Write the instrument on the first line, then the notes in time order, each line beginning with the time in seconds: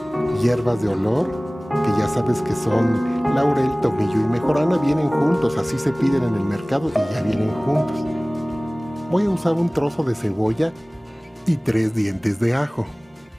grand piano
Already playing: D#2 F#3 D#4 F4 D#5
0.14 D#2 F#4
0.68 F#3
1.21 C4 F#4
1.71 D#2 G#4
2.23 F#3
2.71 B3 F4 C5
3.25 D#2 G#4
3.80 F#3
4.43 C4 D#4
5.12 D#2 A#4
5.99 F3
6.96 C4 F4 D#5
7.17 D#2
7.27 A#2
7.37 F#3
7.48 A#3
7.57 D#4
7.67 F4
7.76 D#5